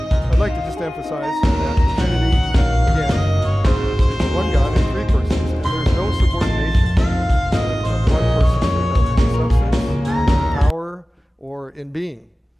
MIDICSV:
0, 0, Header, 1, 8, 480
1, 0, Start_track
1, 0, Tempo, 552486
1, 1250, Time_signature, 4, 2, 24, 8
1, 9299, End_track
2, 0, Start_track
2, 0, Title_t, "Harmonica"
2, 0, Program_c, 0, 22
2, 0, Note_on_c, 0, 75, 83
2, 251, Note_off_c, 0, 75, 0
2, 1066, Note_on_c, 0, 82, 102
2, 1741, Note_on_c, 0, 78, 98
2, 1754, Note_off_c, 0, 82, 0
2, 2220, Note_on_c, 0, 77, 98
2, 2233, Note_off_c, 0, 78, 0
2, 2697, Note_off_c, 0, 77, 0
2, 2708, Note_on_c, 0, 75, 96
2, 2971, Note_off_c, 0, 75, 0
2, 2998, Note_on_c, 0, 73, 82
2, 3185, Note_on_c, 0, 72, 91
2, 3198, Note_off_c, 0, 73, 0
2, 3469, Note_off_c, 0, 72, 0
2, 3481, Note_on_c, 0, 72, 87
2, 4397, Note_off_c, 0, 72, 0
2, 4910, Note_on_c, 0, 84, 113
2, 5578, Note_on_c, 0, 81, 108
2, 5591, Note_off_c, 0, 84, 0
2, 6054, Note_off_c, 0, 81, 0
2, 6059, Note_on_c, 0, 77, 96
2, 6542, Note_on_c, 0, 75, 106
2, 6555, Note_off_c, 0, 77, 0
2, 6828, Note_on_c, 0, 72, 91
2, 6841, Note_off_c, 0, 75, 0
2, 7014, Note_off_c, 0, 72, 0
2, 7032, Note_on_c, 0, 75, 98
2, 7291, Note_off_c, 0, 75, 0
2, 7321, Note_on_c, 0, 73, 89
2, 8233, Note_off_c, 0, 73, 0
2, 8743, Note_on_c, 0, 82, 105
2, 9203, Note_off_c, 0, 82, 0
2, 9203, Note_on_c, 0, 80, 105
2, 9299, Note_off_c, 0, 80, 0
2, 9299, End_track
3, 0, Start_track
3, 0, Title_t, "Upright piano"
3, 0, Program_c, 1, 0
3, 0, Note_on_c, 1, 56, 63
3, 0, Note_on_c, 1, 60, 58
3, 0, Note_on_c, 1, 63, 60
3, 0, Note_on_c, 1, 68, 73
3, 126, Note_off_c, 1, 56, 0
3, 128, Note_off_c, 1, 63, 0
3, 129, Note_off_c, 1, 60, 0
3, 131, Note_off_c, 1, 68, 0
3, 1245, Note_on_c, 1, 61, 92
3, 1248, Note_on_c, 1, 63, 88
3, 1250, Note_on_c, 1, 66, 80
3, 1250, Note_on_c, 1, 73, 106
3, 1251, Note_on_c, 1, 70, 88
3, 1571, Note_off_c, 1, 61, 0
3, 1572, Note_off_c, 1, 63, 0
3, 1573, Note_off_c, 1, 66, 0
3, 1573, Note_off_c, 1, 70, 0
3, 1573, Note_off_c, 1, 73, 0
3, 1729, Note_on_c, 1, 61, 70
3, 1731, Note_on_c, 1, 63, 63
3, 1734, Note_on_c, 1, 73, 79
3, 1735, Note_on_c, 1, 70, 66
3, 1737, Note_on_c, 1, 66, 65
3, 2053, Note_off_c, 1, 61, 0
3, 2054, Note_off_c, 1, 63, 0
3, 2056, Note_off_c, 1, 70, 0
3, 2056, Note_off_c, 1, 73, 0
3, 2057, Note_off_c, 1, 66, 0
3, 2211, Note_on_c, 1, 61, 81
3, 2215, Note_on_c, 1, 66, 68
3, 2216, Note_on_c, 1, 63, 74
3, 2218, Note_on_c, 1, 70, 67
3, 2218, Note_on_c, 1, 73, 83
3, 2534, Note_off_c, 1, 61, 0
3, 2536, Note_off_c, 1, 66, 0
3, 2537, Note_off_c, 1, 63, 0
3, 2538, Note_off_c, 1, 70, 0
3, 2538, Note_off_c, 1, 73, 0
3, 2703, Note_on_c, 1, 63, 68
3, 2706, Note_on_c, 1, 61, 70
3, 2708, Note_on_c, 1, 70, 68
3, 2709, Note_on_c, 1, 73, 82
3, 2711, Note_on_c, 1, 66, 64
3, 3020, Note_off_c, 1, 63, 0
3, 3022, Note_off_c, 1, 61, 0
3, 3023, Note_off_c, 1, 70, 0
3, 3023, Note_off_c, 1, 73, 0
3, 3024, Note_off_c, 1, 66, 0
3, 3181, Note_on_c, 1, 60, 92
3, 3181, Note_on_c, 1, 63, 88
3, 3182, Note_on_c, 1, 66, 83
3, 3182, Note_on_c, 1, 68, 81
3, 3185, Note_on_c, 1, 72, 103
3, 3499, Note_off_c, 1, 60, 0
3, 3499, Note_off_c, 1, 63, 0
3, 3500, Note_off_c, 1, 66, 0
3, 3500, Note_off_c, 1, 68, 0
3, 3502, Note_off_c, 1, 72, 0
3, 3655, Note_on_c, 1, 60, 70
3, 3655, Note_on_c, 1, 63, 67
3, 3655, Note_on_c, 1, 66, 67
3, 3657, Note_on_c, 1, 68, 71
3, 3659, Note_on_c, 1, 72, 82
3, 3976, Note_off_c, 1, 60, 0
3, 3976, Note_off_c, 1, 63, 0
3, 3976, Note_off_c, 1, 66, 0
3, 3977, Note_off_c, 1, 68, 0
3, 3978, Note_off_c, 1, 72, 0
3, 4135, Note_on_c, 1, 60, 85
3, 4138, Note_on_c, 1, 63, 83
3, 4138, Note_on_c, 1, 68, 85
3, 4140, Note_on_c, 1, 66, 78
3, 4144, Note_on_c, 1, 72, 103
3, 4456, Note_off_c, 1, 60, 0
3, 4458, Note_off_c, 1, 63, 0
3, 4458, Note_off_c, 1, 68, 0
3, 4459, Note_off_c, 1, 66, 0
3, 4461, Note_off_c, 1, 72, 0
3, 4608, Note_on_c, 1, 60, 88
3, 4612, Note_on_c, 1, 63, 78
3, 4612, Note_on_c, 1, 66, 85
3, 4612, Note_on_c, 1, 68, 81
3, 4614, Note_on_c, 1, 72, 93
3, 4932, Note_off_c, 1, 60, 0
3, 4934, Note_off_c, 1, 66, 0
3, 4935, Note_off_c, 1, 63, 0
3, 4935, Note_off_c, 1, 68, 0
3, 4935, Note_off_c, 1, 72, 0
3, 5090, Note_on_c, 1, 60, 97
3, 5093, Note_on_c, 1, 69, 83
3, 5094, Note_on_c, 1, 65, 91
3, 5095, Note_on_c, 1, 63, 92
3, 5099, Note_on_c, 1, 72, 111
3, 5413, Note_off_c, 1, 60, 0
3, 5415, Note_off_c, 1, 65, 0
3, 5415, Note_off_c, 1, 69, 0
3, 5416, Note_off_c, 1, 63, 0
3, 5418, Note_off_c, 1, 72, 0
3, 5570, Note_on_c, 1, 60, 73
3, 5573, Note_on_c, 1, 63, 68
3, 5573, Note_on_c, 1, 65, 72
3, 5574, Note_on_c, 1, 69, 69
3, 5576, Note_on_c, 1, 75, 75
3, 5893, Note_off_c, 1, 60, 0
3, 5894, Note_off_c, 1, 63, 0
3, 5895, Note_off_c, 1, 65, 0
3, 5895, Note_off_c, 1, 69, 0
3, 5896, Note_off_c, 1, 75, 0
3, 6052, Note_on_c, 1, 60, 80
3, 6052, Note_on_c, 1, 63, 72
3, 6055, Note_on_c, 1, 65, 75
3, 6057, Note_on_c, 1, 69, 74
3, 6058, Note_on_c, 1, 72, 82
3, 6373, Note_off_c, 1, 63, 0
3, 6374, Note_off_c, 1, 60, 0
3, 6375, Note_off_c, 1, 65, 0
3, 6376, Note_off_c, 1, 69, 0
3, 6377, Note_off_c, 1, 72, 0
3, 6531, Note_on_c, 1, 60, 72
3, 6534, Note_on_c, 1, 63, 64
3, 6538, Note_on_c, 1, 65, 68
3, 6539, Note_on_c, 1, 75, 80
3, 6541, Note_on_c, 1, 69, 71
3, 6853, Note_off_c, 1, 60, 0
3, 6854, Note_off_c, 1, 63, 0
3, 6856, Note_off_c, 1, 65, 0
3, 6856, Note_off_c, 1, 75, 0
3, 6857, Note_off_c, 1, 69, 0
3, 7007, Note_on_c, 1, 61, 94
3, 7009, Note_on_c, 1, 65, 86
3, 7011, Note_on_c, 1, 70, 91
3, 7013, Note_on_c, 1, 68, 86
3, 7013, Note_on_c, 1, 73, 111
3, 7330, Note_off_c, 1, 61, 0
3, 7331, Note_off_c, 1, 65, 0
3, 7332, Note_off_c, 1, 70, 0
3, 7333, Note_off_c, 1, 68, 0
3, 7333, Note_off_c, 1, 73, 0
3, 7488, Note_on_c, 1, 61, 73
3, 7489, Note_on_c, 1, 65, 66
3, 7489, Note_on_c, 1, 68, 71
3, 7492, Note_on_c, 1, 70, 66
3, 7494, Note_on_c, 1, 73, 79
3, 7810, Note_off_c, 1, 61, 0
3, 7811, Note_off_c, 1, 65, 0
3, 7811, Note_off_c, 1, 68, 0
3, 7812, Note_off_c, 1, 70, 0
3, 7813, Note_off_c, 1, 73, 0
3, 7973, Note_on_c, 1, 61, 88
3, 7974, Note_on_c, 1, 68, 82
3, 7976, Note_on_c, 1, 65, 78
3, 7977, Note_on_c, 1, 70, 87
3, 7978, Note_on_c, 1, 73, 101
3, 8292, Note_off_c, 1, 61, 0
3, 8293, Note_off_c, 1, 68, 0
3, 8294, Note_off_c, 1, 65, 0
3, 8294, Note_off_c, 1, 70, 0
3, 8295, Note_off_c, 1, 73, 0
3, 8443, Note_on_c, 1, 61, 84
3, 8448, Note_on_c, 1, 65, 83
3, 8449, Note_on_c, 1, 68, 82
3, 8450, Note_on_c, 1, 73, 97
3, 8451, Note_on_c, 1, 70, 83
3, 8767, Note_off_c, 1, 61, 0
3, 8769, Note_off_c, 1, 65, 0
3, 8770, Note_off_c, 1, 68, 0
3, 8770, Note_off_c, 1, 70, 0
3, 8770, Note_off_c, 1, 73, 0
3, 8918, Note_on_c, 1, 61, 96
3, 8918, Note_on_c, 1, 63, 84
3, 8918, Note_on_c, 1, 66, 84
3, 8920, Note_on_c, 1, 73, 105
3, 8921, Note_on_c, 1, 70, 88
3, 9243, Note_off_c, 1, 61, 0
3, 9243, Note_off_c, 1, 63, 0
3, 9243, Note_off_c, 1, 66, 0
3, 9245, Note_off_c, 1, 70, 0
3, 9245, Note_off_c, 1, 73, 0
3, 9299, End_track
4, 0, Start_track
4, 0, Title_t, "Clean electric guitar"
4, 0, Program_c, 2, 27
4, 289, Note_on_c, 2, 63, 65
4, 297, Note_on_c, 2, 60, 59
4, 426, Note_off_c, 2, 63, 0
4, 430, Note_off_c, 2, 60, 0
4, 431, Note_on_c, 2, 65, 80
4, 570, Note_off_c, 2, 65, 0
4, 577, Note_on_c, 2, 63, 60
4, 580, Note_on_c, 2, 66, 64
4, 665, Note_off_c, 2, 66, 0
4, 668, Note_off_c, 2, 63, 0
4, 668, Note_on_c, 2, 68, 78
4, 677, Note_on_c, 2, 65, 68
4, 747, Note_off_c, 2, 65, 0
4, 758, Note_on_c, 2, 65, 75
4, 761, Note_off_c, 2, 68, 0
4, 901, Note_off_c, 2, 65, 0
4, 905, Note_on_c, 2, 63, 71
4, 910, Note_on_c, 2, 60, 59
4, 1229, Note_off_c, 2, 63, 0
4, 1231, Note_off_c, 2, 60, 0
4, 3655, Note_on_c, 2, 70, 77
4, 3661, Note_on_c, 2, 66, 66
4, 3792, Note_off_c, 2, 70, 0
4, 3795, Note_off_c, 2, 66, 0
4, 3800, Note_on_c, 2, 68, 80
4, 3805, Note_on_c, 2, 65, 70
4, 4027, Note_off_c, 2, 68, 0
4, 4030, Note_off_c, 2, 65, 0
4, 4042, Note_on_c, 2, 66, 83
4, 4046, Note_on_c, 2, 63, 69
4, 4127, Note_off_c, 2, 63, 0
4, 4130, Note_off_c, 2, 66, 0
4, 4138, Note_on_c, 2, 60, 73
4, 4141, Note_on_c, 2, 63, 71
4, 4267, Note_off_c, 2, 60, 0
4, 4273, Note_off_c, 2, 63, 0
4, 4278, Note_on_c, 2, 56, 68
4, 4281, Note_on_c, 2, 60, 67
4, 4963, Note_off_c, 2, 56, 0
4, 4963, Note_off_c, 2, 60, 0
4, 8115, Note_on_c, 2, 70, 77
4, 8247, Note_off_c, 2, 70, 0
4, 8250, Note_on_c, 2, 68, 85
4, 8259, Note_on_c, 2, 65, 67
4, 8339, Note_off_c, 2, 65, 0
4, 8344, Note_off_c, 2, 68, 0
4, 8349, Note_on_c, 2, 65, 89
4, 8354, Note_on_c, 2, 61, 74
4, 8434, Note_off_c, 2, 61, 0
4, 8441, Note_off_c, 2, 65, 0
4, 8444, Note_on_c, 2, 61, 88
4, 8449, Note_on_c, 2, 58, 71
4, 8575, Note_off_c, 2, 58, 0
4, 8583, Note_off_c, 2, 61, 0
4, 8586, Note_on_c, 2, 58, 83
4, 8906, Note_off_c, 2, 58, 0
4, 9299, End_track
5, 0, Start_track
5, 0, Title_t, "Tonewheel organ"
5, 0, Program_c, 3, 16
5, 1249, Note_on_c, 3, 58, 61
5, 1249, Note_on_c, 3, 61, 59
5, 1250, Note_on_c, 3, 66, 76
5, 1252, Note_on_c, 3, 51, 68
5, 3153, Note_off_c, 3, 58, 0
5, 3153, Note_off_c, 3, 61, 0
5, 3161, Note_on_c, 3, 60, 60
5, 3167, Note_on_c, 3, 56, 61
5, 5058, Note_off_c, 3, 66, 0
5, 5070, Note_off_c, 3, 56, 0
5, 5100, Note_on_c, 3, 57, 58
5, 5105, Note_on_c, 3, 65, 75
5, 6969, Note_off_c, 3, 60, 0
5, 6976, Note_off_c, 3, 51, 0
5, 6995, Note_off_c, 3, 57, 0
5, 6997, Note_off_c, 3, 65, 0
5, 7009, Note_on_c, 3, 58, 62
5, 7010, Note_on_c, 3, 53, 73
5, 7010, Note_on_c, 3, 61, 64
5, 7010, Note_on_c, 3, 68, 78
5, 8907, Note_off_c, 3, 53, 0
5, 8907, Note_off_c, 3, 68, 0
5, 8927, Note_on_c, 3, 66, 73
5, 8931, Note_on_c, 3, 51, 68
5, 9299, Note_off_c, 3, 51, 0
5, 9299, Note_off_c, 3, 58, 0
5, 9299, Note_off_c, 3, 61, 0
5, 9299, Note_off_c, 3, 66, 0
5, 9299, End_track
6, 0, Start_track
6, 0, Title_t, "Baritone saxophone"
6, 0, Program_c, 4, 67
6, 92, Note_on_c, 4, 46, 67
6, 246, Note_off_c, 4, 46, 0
6, 1243, Note_on_c, 4, 39, 79
6, 1479, Note_off_c, 4, 39, 0
6, 3171, Note_on_c, 4, 44, 91
6, 3404, Note_off_c, 4, 44, 0
6, 4903, Note_on_c, 4, 42, 84
6, 5055, Note_off_c, 4, 42, 0
6, 5092, Note_on_c, 4, 41, 90
6, 5324, Note_off_c, 4, 41, 0
6, 7009, Note_on_c, 4, 46, 93
6, 7241, Note_off_c, 4, 46, 0
6, 8739, Note_on_c, 4, 44, 79
6, 8889, Note_off_c, 4, 44, 0
6, 8924, Note_on_c, 4, 39, 84
6, 9157, Note_off_c, 4, 39, 0
6, 9299, End_track
7, 0, Start_track
7, 0, Title_t, "Picked electric bass"
7, 0, Program_c, 5, 34
7, 96, Note_on_c, 5, 36, 80
7, 179, Note_off_c, 5, 36, 0
7, 199, Note_on_c, 5, 34, 84
7, 279, Note_off_c, 5, 34, 0
7, 1246, Note_on_c, 5, 39, 108
7, 1666, Note_off_c, 5, 39, 0
7, 1730, Note_on_c, 5, 34, 89
7, 1983, Note_off_c, 5, 34, 0
7, 2020, Note_on_c, 5, 51, 97
7, 2186, Note_off_c, 5, 51, 0
7, 2210, Note_on_c, 5, 34, 100
7, 2464, Note_off_c, 5, 34, 0
7, 2496, Note_on_c, 5, 51, 106
7, 2664, Note_off_c, 5, 51, 0
7, 2690, Note_on_c, 5, 30, 98
7, 2944, Note_off_c, 5, 30, 0
7, 2983, Note_on_c, 5, 31, 89
7, 3148, Note_off_c, 5, 31, 0
7, 3169, Note_on_c, 5, 32, 113
7, 3588, Note_off_c, 5, 32, 0
7, 3652, Note_on_c, 5, 39, 89
7, 3905, Note_off_c, 5, 39, 0
7, 3943, Note_on_c, 5, 44, 105
7, 4108, Note_off_c, 5, 44, 0
7, 4138, Note_on_c, 5, 44, 101
7, 4388, Note_off_c, 5, 44, 0
7, 4420, Note_on_c, 5, 39, 96
7, 4586, Note_off_c, 5, 39, 0
7, 4612, Note_on_c, 5, 27, 94
7, 4864, Note_off_c, 5, 27, 0
7, 4902, Note_on_c, 5, 28, 97
7, 5067, Note_off_c, 5, 28, 0
7, 5091, Note_on_c, 5, 29, 108
7, 5508, Note_off_c, 5, 29, 0
7, 5572, Note_on_c, 5, 33, 101
7, 5824, Note_off_c, 5, 33, 0
7, 5863, Note_on_c, 5, 41, 89
7, 6279, Note_off_c, 5, 41, 0
7, 6335, Note_on_c, 5, 29, 92
7, 6502, Note_off_c, 5, 29, 0
7, 6532, Note_on_c, 5, 32, 105
7, 6783, Note_off_c, 5, 32, 0
7, 6815, Note_on_c, 5, 33, 91
7, 6982, Note_off_c, 5, 33, 0
7, 7009, Note_on_c, 5, 34, 108
7, 7426, Note_off_c, 5, 34, 0
7, 7492, Note_on_c, 5, 41, 85
7, 7742, Note_off_c, 5, 41, 0
7, 7778, Note_on_c, 5, 46, 102
7, 7943, Note_off_c, 5, 46, 0
7, 7973, Note_on_c, 5, 46, 112
7, 8223, Note_off_c, 5, 46, 0
7, 8255, Note_on_c, 5, 34, 88
7, 8420, Note_off_c, 5, 34, 0
7, 8589, Note_on_c, 5, 37, 92
7, 8716, Note_off_c, 5, 37, 0
7, 8738, Note_on_c, 5, 37, 102
7, 8820, Note_off_c, 5, 37, 0
7, 8831, Note_on_c, 5, 38, 88
7, 8913, Note_off_c, 5, 38, 0
7, 8926, Note_on_c, 5, 39, 110
7, 9299, Note_off_c, 5, 39, 0
7, 9299, End_track
8, 0, Start_track
8, 0, Title_t, "Drums"
8, 95, Note_on_c, 9, 42, 74
8, 96, Note_on_c, 9, 36, 92
8, 181, Note_off_c, 9, 42, 0
8, 183, Note_off_c, 9, 36, 0
8, 188, Note_on_c, 9, 42, 45
8, 275, Note_off_c, 9, 42, 0
8, 284, Note_on_c, 9, 36, 94
8, 284, Note_on_c, 9, 49, 80
8, 370, Note_off_c, 9, 49, 0
8, 371, Note_off_c, 9, 36, 0
8, 1244, Note_on_c, 9, 49, 96
8, 1245, Note_on_c, 9, 38, 109
8, 1246, Note_on_c, 9, 36, 117
8, 1330, Note_off_c, 9, 49, 0
8, 1332, Note_off_c, 9, 38, 0
8, 1333, Note_off_c, 9, 36, 0
8, 1538, Note_on_c, 9, 42, 75
8, 1541, Note_on_c, 9, 36, 103
8, 1625, Note_off_c, 9, 42, 0
8, 1628, Note_off_c, 9, 36, 0
8, 1632, Note_on_c, 9, 42, 51
8, 1635, Note_on_c, 9, 38, 30
8, 1717, Note_off_c, 9, 42, 0
8, 1717, Note_on_c, 9, 42, 91
8, 1722, Note_off_c, 9, 38, 0
8, 1722, Note_on_c, 9, 38, 103
8, 1803, Note_off_c, 9, 42, 0
8, 1809, Note_off_c, 9, 38, 0
8, 2019, Note_on_c, 9, 36, 100
8, 2020, Note_on_c, 9, 42, 85
8, 2106, Note_off_c, 9, 36, 0
8, 2107, Note_off_c, 9, 42, 0
8, 2112, Note_on_c, 9, 42, 51
8, 2199, Note_off_c, 9, 42, 0
8, 2207, Note_on_c, 9, 42, 84
8, 2210, Note_on_c, 9, 38, 126
8, 2211, Note_on_c, 9, 36, 109
8, 2294, Note_off_c, 9, 42, 0
8, 2296, Note_off_c, 9, 38, 0
8, 2298, Note_off_c, 9, 36, 0
8, 2497, Note_on_c, 9, 36, 94
8, 2498, Note_on_c, 9, 42, 80
8, 2584, Note_off_c, 9, 36, 0
8, 2585, Note_off_c, 9, 42, 0
8, 2684, Note_on_c, 9, 42, 102
8, 2687, Note_on_c, 9, 38, 107
8, 2771, Note_off_c, 9, 42, 0
8, 2774, Note_off_c, 9, 38, 0
8, 2973, Note_on_c, 9, 42, 88
8, 3059, Note_off_c, 9, 42, 0
8, 3167, Note_on_c, 9, 38, 110
8, 3167, Note_on_c, 9, 42, 73
8, 3170, Note_on_c, 9, 36, 113
8, 3254, Note_off_c, 9, 38, 0
8, 3254, Note_off_c, 9, 42, 0
8, 3257, Note_off_c, 9, 36, 0
8, 3466, Note_on_c, 9, 36, 102
8, 3467, Note_on_c, 9, 42, 83
8, 3553, Note_off_c, 9, 36, 0
8, 3553, Note_off_c, 9, 42, 0
8, 3560, Note_on_c, 9, 38, 29
8, 3643, Note_on_c, 9, 42, 97
8, 3647, Note_off_c, 9, 38, 0
8, 3649, Note_on_c, 9, 38, 109
8, 3730, Note_off_c, 9, 42, 0
8, 3735, Note_off_c, 9, 38, 0
8, 3944, Note_on_c, 9, 36, 100
8, 3945, Note_on_c, 9, 42, 77
8, 4031, Note_off_c, 9, 36, 0
8, 4031, Note_off_c, 9, 42, 0
8, 4038, Note_on_c, 9, 42, 54
8, 4125, Note_off_c, 9, 42, 0
8, 4135, Note_on_c, 9, 42, 88
8, 4136, Note_on_c, 9, 36, 101
8, 4137, Note_on_c, 9, 38, 127
8, 4222, Note_off_c, 9, 42, 0
8, 4223, Note_off_c, 9, 36, 0
8, 4224, Note_off_c, 9, 38, 0
8, 4419, Note_on_c, 9, 36, 96
8, 4422, Note_on_c, 9, 42, 78
8, 4506, Note_off_c, 9, 36, 0
8, 4509, Note_off_c, 9, 42, 0
8, 4607, Note_on_c, 9, 42, 95
8, 4610, Note_on_c, 9, 38, 120
8, 4694, Note_off_c, 9, 42, 0
8, 4697, Note_off_c, 9, 38, 0
8, 4896, Note_on_c, 9, 42, 86
8, 4983, Note_off_c, 9, 42, 0
8, 5091, Note_on_c, 9, 36, 119
8, 5093, Note_on_c, 9, 42, 77
8, 5094, Note_on_c, 9, 38, 113
8, 5178, Note_off_c, 9, 36, 0
8, 5180, Note_off_c, 9, 38, 0
8, 5180, Note_off_c, 9, 42, 0
8, 5386, Note_on_c, 9, 36, 106
8, 5387, Note_on_c, 9, 42, 82
8, 5473, Note_off_c, 9, 36, 0
8, 5474, Note_off_c, 9, 42, 0
8, 5479, Note_on_c, 9, 42, 52
8, 5566, Note_off_c, 9, 42, 0
8, 5566, Note_on_c, 9, 42, 99
8, 5571, Note_on_c, 9, 38, 112
8, 5652, Note_off_c, 9, 42, 0
8, 5657, Note_off_c, 9, 38, 0
8, 5862, Note_on_c, 9, 36, 94
8, 5866, Note_on_c, 9, 42, 84
8, 5949, Note_off_c, 9, 36, 0
8, 5953, Note_off_c, 9, 42, 0
8, 5958, Note_on_c, 9, 42, 51
8, 6045, Note_off_c, 9, 42, 0
8, 6054, Note_on_c, 9, 36, 111
8, 6056, Note_on_c, 9, 42, 83
8, 6059, Note_on_c, 9, 38, 126
8, 6141, Note_off_c, 9, 36, 0
8, 6143, Note_off_c, 9, 42, 0
8, 6145, Note_off_c, 9, 38, 0
8, 6338, Note_on_c, 9, 36, 91
8, 6343, Note_on_c, 9, 42, 76
8, 6425, Note_off_c, 9, 36, 0
8, 6430, Note_off_c, 9, 42, 0
8, 6534, Note_on_c, 9, 42, 97
8, 6537, Note_on_c, 9, 38, 117
8, 6621, Note_off_c, 9, 42, 0
8, 6624, Note_off_c, 9, 38, 0
8, 6818, Note_on_c, 9, 42, 95
8, 6905, Note_off_c, 9, 42, 0
8, 7010, Note_on_c, 9, 36, 119
8, 7013, Note_on_c, 9, 42, 79
8, 7014, Note_on_c, 9, 38, 120
8, 7097, Note_off_c, 9, 36, 0
8, 7100, Note_off_c, 9, 42, 0
8, 7101, Note_off_c, 9, 38, 0
8, 7304, Note_on_c, 9, 36, 101
8, 7306, Note_on_c, 9, 42, 79
8, 7391, Note_off_c, 9, 36, 0
8, 7393, Note_off_c, 9, 42, 0
8, 7397, Note_on_c, 9, 42, 53
8, 7400, Note_on_c, 9, 38, 31
8, 7484, Note_off_c, 9, 42, 0
8, 7484, Note_on_c, 9, 42, 95
8, 7487, Note_off_c, 9, 38, 0
8, 7489, Note_on_c, 9, 38, 105
8, 7571, Note_off_c, 9, 42, 0
8, 7576, Note_off_c, 9, 38, 0
8, 7778, Note_on_c, 9, 42, 82
8, 7779, Note_on_c, 9, 36, 99
8, 7865, Note_off_c, 9, 42, 0
8, 7866, Note_off_c, 9, 36, 0
8, 7872, Note_on_c, 9, 42, 55
8, 7959, Note_off_c, 9, 42, 0
8, 7969, Note_on_c, 9, 42, 83
8, 7972, Note_on_c, 9, 36, 100
8, 7972, Note_on_c, 9, 38, 121
8, 8056, Note_off_c, 9, 42, 0
8, 8058, Note_off_c, 9, 36, 0
8, 8058, Note_off_c, 9, 38, 0
8, 8256, Note_on_c, 9, 36, 90
8, 8261, Note_on_c, 9, 42, 80
8, 8342, Note_off_c, 9, 36, 0
8, 8348, Note_off_c, 9, 42, 0
8, 8448, Note_on_c, 9, 42, 105
8, 8452, Note_on_c, 9, 38, 119
8, 8535, Note_off_c, 9, 42, 0
8, 8538, Note_off_c, 9, 38, 0
8, 8730, Note_on_c, 9, 42, 90
8, 8817, Note_off_c, 9, 42, 0
8, 8928, Note_on_c, 9, 36, 116
8, 8928, Note_on_c, 9, 42, 72
8, 8929, Note_on_c, 9, 38, 115
8, 9015, Note_off_c, 9, 36, 0
8, 9015, Note_off_c, 9, 42, 0
8, 9016, Note_off_c, 9, 38, 0
8, 9221, Note_on_c, 9, 36, 108
8, 9221, Note_on_c, 9, 42, 79
8, 9299, Note_off_c, 9, 36, 0
8, 9299, Note_off_c, 9, 42, 0
8, 9299, End_track
0, 0, End_of_file